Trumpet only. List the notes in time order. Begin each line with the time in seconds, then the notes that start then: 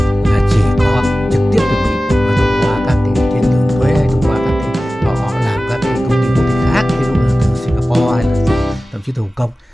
0.00 G4
0.25 G4
0.79 B4
1.59 C5
2.12 B4
4.24 E4
4.78 A4
5.06 G4
5.32 A4
5.57 B4
5.84 A4
6.11 G4
8.47 G4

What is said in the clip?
là chỉ có trực tiếp từ Mỹ mà thông qua các cái thiên đường thuế hay thông qua các cái, họ họ làm các cái công ty quốc tịch khác ví dụ là từ Singapore hay là từ, thậm chí từ Hồng Kông,